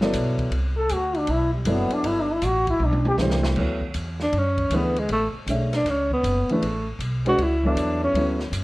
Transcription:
Already playing: G1
0.01 F#3 B3 E4 A4 D5, snare
0.13 B1, hi-hat pedal, ride
0.38 kick, ride
0.51 C2, ride
0.77 A4
0.89 D2, hi-hat pedal, ride
0.93 F#4
1.14 D4, ride
1.27 B1 E4, ride
1.54 G3
1.65 F#1 F#3 B3 E4 A4 D5, hi-hat pedal, ride
1.90 D4, muted upright bass stroke, ride
2.03 G1, ride
2.07 E4
2.21 D4
2.33 E4
2.42 A1 F#4, hi-hat pedal, ride
2.67 E4, kick, ride
2.80 B1, high tom
2.85 D4
2.93 high tom
3.05 G4, high tom
3.18 C2 E3 A3 D4 G4 C5, snare, hi-hat pedal
3.30 snare
3.44 snare
3.56 D2 F#3 B3 E4 A4 C#5, kick, crash
3.82 kick
3.94 E2, hi-hat pedal, ride
4.20 D4, snare
4.33 F#2, ride
4.38 C#4
4.58 kick, ride
4.70 D2 E3 A3 D4 G#4 B4, hi-hat pedal, ride
4.76 B3
4.97 G#3, ride
5.09 A1 A3, ride
5.34 muted upright bass stroke
5.47 B1 A3 D4 G#4 C#5 E5, hi-hat pedal, ride
5.73 D4, snare, ride
5.84 C#2, snare, ride
5.90 C#4
6.11 B3, kick
6.23 F#1, hi-hat pedal, ride
6.49 E3 A3 D4 G#4 B4, muted upright bass stroke, ride
6.62 A1, ride
6.99 B1, hi-hat pedal, ride
7.25 G#3 C#4 F#4 B4 D5, ride
7.38 C#2, ride
7.43 E4
7.63 F#3 B3 D4 E4 A4 E5, kick
7.75 E2, hi-hat pedal, ride
8.04 C#4
8.14 D2 F#3 B3 E4 A4 C#5, ride
8.40 snare
8.52 F#2, hi-hat pedal, ride

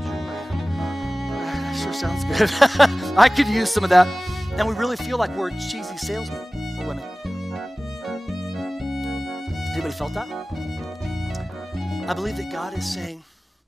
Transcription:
Already playing: D#2 B3 D#4
0.05 G#3 B3 D#4 G#4, darbuka tek
0.27 G#3 B3 D#4 G#4, darbuka tek
0.50 E2 G#3 C#4, darbuka dum
0.59 B3 D#4
0.66 G#3 C#4
0.78 G#3 B3 E4 G#4, darbuka tek
1.01 B1, darbuka tek
1.15 darbuka tek
1.29 G#3 B3 E4 G#4, darbuka tek
1.52 E2, darbuka tek
1.66 darbuka tek
1.79 G#3 B3 E4 G#4, darbuka tek
1.92 darbuka tek
2.03 B1, darbuka dum
2.29 G#3 B3 E4 G#4, darbuka tek
2.50 G#3 B3 E4 G#4, darbuka tek
2.75 F#2 C#4 F#4, darbuka dum
2.89 darbuka tek
3.01 F#3 A#3 C#4 D#4 F#4, darbuka tek
3.14 darbuka tek
3.24 C#2 C#4 G#4, darbuka tek
3.39 darbuka tek
3.52 F#3 A#3 C#4 F#4 A#4, darbuka tek
3.65 darbuka tek
3.76 F#2 C#4 F#4, darbuka tek, darbuka dum
3.90 darbuka tek
4.03 F#3 A#3 C#4 F#4, darbuka tek
4.15 darbuka tek
4.27 C#2, darbuka dum
4.40 darbuka tek
4.50 F#3 A#3 C#4 F#4, darbuka tek
4.65 darbuka tek
4.74 F#3 A#3 C#4 F#4, darbuka tek
4.99 D#2 D#4 F#5
5.25 F#3 A#3 C#4 D#4 F#4 E5
5.50 A#1 D#4 F#5
5.76 F#3 A#3 D#4 E4 F#4 G#5
6.01 D#2 D#4 F#5
6.26 F#3 A#3 D#4 F#4 D#5
6.31 B3
6.53 A#1 D#4 F#5
6.76 F#3 A#3 D#4 F#4
6.80 C#4 E5
6.99 F#3 A#3 D#4 F#4
7.04 B3 D#5
7.25 F#2 A#3 C#5
7.50 F#3 A#3 C#4 F#4
7.55 C#4 E5
7.77 C#2 A#3 D#5
8.01 F#3 A#3 C#4 F#4 C#5
8.07 A#3
8.28 F#2 A#3 D#5
8.53 F#3 A#3 C#4 F#4 E5
8.58 C#4
8.80 C#2 C#4 F#5
9.03 F#3 A#3 C#4 F#4
9.25 F#3 A#3 C#4 F#4
9.47 D#2 F#5, darbuka dum
9.52 D#4
9.76 F#3 A#3 C#4 D#4 F#4, darbuka tek
9.81 E5
9.99 A#1 D#4 F#5, darbuka tek
10.14 darbuka tek
10.26 F#3 A#3 D#4 E4 F#4, darbuka tek
10.31 G#5
10.39 darbuka tek
10.50 D#2 D#4, darbuka tek, darbuka dum
10.55 D#4 F#5
10.64 D#4, darbuka tek
10.69 F#5
10.77 F#3 A#3 B3 D#4 F#4 D#5, darbuka tek
11.00 A#1 D#4, darbuka dum
11.05 F#5
11.14 darbuka tek
11.26 F#3 A#3 C#4 D#4 F#4 E5, darbuka tek
11.49 F#3 A#3 B3 D#4 F#4 D#5, darbuka tek
11.72 F#2 C#4, darbuka dum
11.77 F#5 G#5
11.81 E4
11.87 F#5, darbuka tek
11.91 D#4
12.00 F#3 A#3 C#4 F#4 E5, darbuka tek
12.05 C#4
12.12 darbuka tek
12.23 C#2 F#5, darbuka tek
12.29 C#4
12.38 darbuka tek
12.50 F#3 A#3 C#4 F#4 G#5, darbuka tek
12.55 E4
12.64 darbuka tek
12.75 F#2 C#4 F#5, darbuka tek, darbuka dum
12.82 E4 G#5
12.90 C#4 F#5, darbuka tek
13.01 F#3 A#3 C#4 F#4, darbuka tek

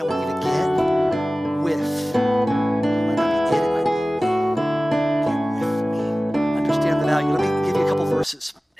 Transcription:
Already playing: G4
0.08 F#2 A4
0.42 D3 F#4
0.78 E4
1.11 G2 D4
1.45 D3
1.81 B3
2.14 A2 B3
2.47 E3 C#4
2.83 D4
3.17 E2 E3 G#3 B3 E4
3.51 E3 G#4
3.85 G#4
4.21 A2 F#4
4.57 D3 E4
4.91 D4
5.26 A2 C#4
5.61 E3
5.99 A3
6.34 D2 D4
6.69 D3 E4
7.04 F#4
7.39 G2 G4
7.75 D3 B4
8.11 B3

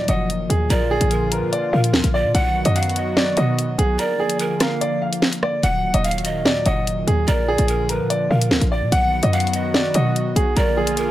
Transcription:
Already playing: A#2 D#3 F3 F#3
0.08 F#1 D#5 F#5, closed hi-hat
0.30 closed hi-hat
0.50 D#2 G#4, closed hi-hat
0.70 A#1 D3 F3 F4 A#4 D5, closed hi-hat
0.91 G#4
1.01 A#1, closed hi-hat
1.11 A#4, closed hi-hat
1.32 A#4 B4, closed hi-hat
1.42 A#2
1.53 D5, closed hi-hat
1.73 A#2 A#4 F5
1.84 closed hi-hat
1.94 D2, snare
2.04 A#1, closed hi-hat
2.14 D5
2.24 A#2
2.35 B1 D#3 F#3 B3 F#4 F#5, closed hi-hat
2.65 F#2 D#5, closed hi-hat
2.76 F5 F#5, closed hi-hat
2.83 closed hi-hat
2.89 closed hi-hat
2.96 D#5, closed hi-hat
3.17 D5, snare
3.37 B2 D#5 F#5, closed hi-hat
3.59 closed hi-hat
3.78 B1 G#4, closed hi-hat
3.99 D3 F3 A#3 A#4 D5, closed hi-hat
4.20 G#4
4.30 closed hi-hat
4.39 A#4, closed hi-hat
4.60 A#4 F5, cross-stick, snare, closed hi-hat
4.81 D5, closed hi-hat
5.02 F5
5.13 closed hi-hat
5.22 snare
5.33 closed hi-hat
5.43 D5, cross-stick
5.63 D#1 A#2 D#3 F#3 F#5, closed hi-hat
5.84 D1
5.94 D#1 D#5, closed hi-hat
6.04 F5, closed hi-hat
6.11 closed hi-hat
6.18 closed hi-hat
6.25 D#5, closed hi-hat
6.46 D#2 D5, snare
6.66 F#1 D#5 F#5, closed hi-hat
6.87 closed hi-hat
7.07 D#2 G#4, closed hi-hat
7.28 A#1 D3 F3 A#4 D5, closed hi-hat
7.48 G#4
7.58 A#1, closed hi-hat
7.68 A#4, closed hi-hat
7.89 A#4 B4, closed hi-hat
8.00 A#2
8.10 D5, closed hi-hat
8.30 A#2 A#4 F5
8.42 closed hi-hat
8.51 D2, snare
8.61 A#1, closed hi-hat
8.72 D5
8.82 A#2
8.92 B1 D#3 F#3 B3 F#4 F#5, closed hi-hat
9.23 F#2 D#5, closed hi-hat
9.33 F5 F#5, closed hi-hat
9.40 closed hi-hat
9.47 closed hi-hat
9.54 D#5, closed hi-hat
9.74 D5, snare
9.94 B2 D#5 F#5, closed hi-hat
10.16 closed hi-hat
10.36 B1 G#4, closed hi-hat
10.56 A#1 D3 F3 A#3 F4 A#4 D5, closed hi-hat
10.77 G#4
10.87 closed hi-hat
10.97 A#4, closed hi-hat

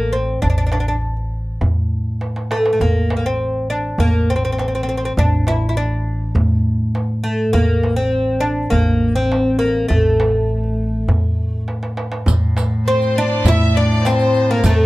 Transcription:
Already playing: A1 A#3
0.13 C4, darbuka ka
0.42 A1 D4, darbuka dum
0.50 D4
0.57 D4, darbuka ka
0.67 D4
0.72 D4, darbuka tek
0.80 D4
0.88 D4
1.01 darbuka ka
1.17 darbuka ka
1.61 A2, darbuka dum
2.21 darbuka tek
2.36 darbuka ka
2.51 A3, darbuka tek
2.66 darbuka ka
2.73 A3
2.80 A1 A#3, darbuka dum
3.10 darbuka tek
3.17 A#3
3.26 C4
3.70 D4
3.98 A1 A#3, darbuka dum
4.30 C4
4.36 C4
4.45 C4
4.52 C4
4.58 C4, darbuka tek
4.68 C4
4.75 C4
4.83 C4
4.89 C4
4.97 C4
5.05 C4
5.17 A1 D4, darbuka dum
5.47 E4, darbuka tek
5.69 E4
5.77 D4
6.35 A2, darbuka dum
6.95 darbuka tek
7.24 A3, darbuka ka
7.53 A1 A#3, darbuka dum
7.83 darbuka tek
7.96 C4
8.40 D4
8.70 A1 A#3, darbuka dum
9.15 C4
9.32 darbuka tek
9.59 A#3
9.88 A1 A3, darbuka dum
10.05 darbuka ka
10.20 darbuka tek
10.49 darbuka ka
10.64 darbuka ka
11.08 A2, darbuka dum
11.68 darbuka tek
11.83 darbuka ka
11.97 darbuka tek
12.12 darbuka ka
12.26 A2, riq, darbuka dum
12.42 darbuka ka
12.57 riq, darbuka tek
12.86 C4 C5
13.02 riq, darbuka ka
13.16 D4 D5
13.45 A2 E4 E5, riq, darbuka dum
13.75 D4 D5
14.04 C4 C5, riq, darbuka tek
14.19 riq, darbuka ka
14.35 riq, darbuka ka
14.50 A#3 A#4
14.64 A2 A3 A4, riq, darbuka dum
14.79 darbuka ka

